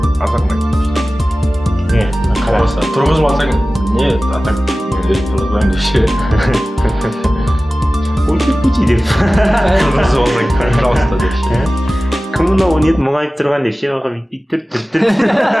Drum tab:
HH |xxxxxxoxxxxxxxx-|xxxxxx-xxxxxxxx-|xxxxxxoxxxxxxxx-|xxxxxx-xxxxxxxx-|
CP |--------x-------|----x---x-------|--------x---x---|----x---x-------|
SD |--------o-------|----o---o-------|--------o---o---|----o---o-------|
BD |o--o--o---o-o-o-|o--o--o---o---o-|o--o--o---o-o-o-|o--o--o---o---o-|

HH |xxxxxxoxxxxxxxx-|xxxxxx-xxxxxxxx-|xxxxxxoxxxxxxxx-|
CP |--------x-------|----x---x-------|--------x---x---|
SD |--------o-------|----o---o-------|--------o---o---|
BD |o--o--o---o-o-o-|o--o--o---o---o-|o--o--o---o-o-o-|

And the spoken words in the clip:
азанға айтшы. Не болмаса тұрғызып алсаң не а так мен өзім тұрғызбаймын деп ше ути пути деп тұрғызып алсаң пожалуйста деп ше Ә? кім мынау не мұңайып тұрған деп ше оған бүйтіп тұр тұр